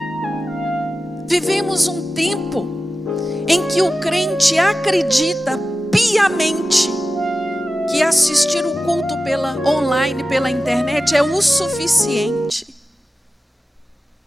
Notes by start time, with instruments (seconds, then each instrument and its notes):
Already playing: tine electric piano D#3 G#3 A#3 C4 D#4 F4, soft synth lead A#5
0.22 tine electric piano D#3 G#3 A#3 C4, soft synth lead G#5
0.26 tine electric piano C#4
0.32 tine electric piano D#4
0.47 soft synth lead F5
1.43 tine electric piano D#3 F#3 A#3 C#4
1.47 tine electric piano F4
2.24 tine electric piano D#3 G#3 C4 C#4
2.29 tine electric piano E4
2.35 tine electric piano F4
3.05 tine electric piano D#3 G#3 C4 C#4 G#4
3.46 tine electric piano D#3 G#3 C#4 D#4, soft synth lead C#5
3.50 tine electric piano F4
3.90 soft synth lead D#5
4.29 soft synth lead C#5
5.10 soft synth lead C5
5.48 tine electric piano F#3 G#3 A3 C#4 F4, soft synth lead G#4
5.56 tine electric piano A#3
6.29 tine electric piano F#3 G#3 A#3 C#4
6.33 tine electric piano F4
6.70 tine electric piano F#3 G#3 A#3 C#4 F4
7.12 soft synth lead F5
7.67 soft synth lead E5
7.92 tine electric piano E3 F#3 B3 D4 F#4
7.99 tine electric piano G3
8.22 soft synth lead D5
8.73 tine electric piano F#2 D#3 F#3 A#3 C#4, soft synth lead D#5
8.77 tine electric piano F4
9.02 soft synth lead F5
9.29 soft synth lead D#5
9.53 tine electric piano F#2 D#3 F#3 A#3 C#4
9.57 tine electric piano F4, soft synth lead C#5
9.84 soft synth lead C5
9.95 tine electric piano F#2 D#3 F#3 A#3 C#4 F4
10.11 soft synth lead A#4
10.37 soft synth lead C#5
10.65 soft synth lead D#5
10.92 soft synth lead F5
11.18 soft synth lead D#5
11.46 soft synth lead C#5
11.73 soft synth lead A#4
11.97 tine electric piano D#3 G#3 A#3 C#4, soft synth lead G#4
12.01 tine electric piano F4
12.08 tine electric piano F#4
12.26 soft synth lead A#4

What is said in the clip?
Vivemos um tempo em que o crente acredita piamente que assistir o culto pela online, pela internet é o suficiente.